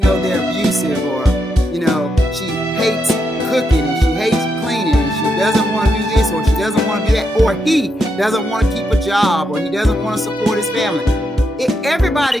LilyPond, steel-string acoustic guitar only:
\new Staff \with { instrumentName = "Steel-string acoustic guitar" } { \time 4/4 \key b \minor \tempo 4 = 98 <b, fis b d' fis'>8 <b d' fis'>8 <b, fis b d' fis'>8 <b d' fis'>8 <fis b d' fis'>8 <b d' fis'>8 <b, fis b d' fis'>8 <b e' g'>8 | <e b e' g'>8 <b e' g'>8 <e b e' g'>8 <b e' g'>8 <e b e' g'>8 <b e' g'>8 <e b e' g'>8 <b e' g'>8 | <g a d' g'>8 <a d' g'>8 <g a d' g'>8 <a d' g'>8 <g a d' g'>8 <a d' g'>8 <g a d' g'>8 <a d' g'>8 | <b, fis cis' d' fis'>8 <cis' d' fis'>8 <fis cis' d' fis'>8 <cis' d' fis'>8 <b, fis cis' d' fis'>8 <cis' d' fis'>8 <fis cis' d' fis'>8 <cis' d' fis'>8 |
<b, g d' e' b'>8 <d' e' b'>8 <g d' e' b'>8 <d' e' b'>8 <b, g d' e' b'>8 <d' e' b'>8 <g d' e' b'>8 <cis' e' b'>8 | }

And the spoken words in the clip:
know, they're abusive or, you know, she hates cooking and she hates cleaning and she doesn't want to do this or she doesn't want to do that or he doesn't want to keep a job or he doesn't want to support his family. It, everybody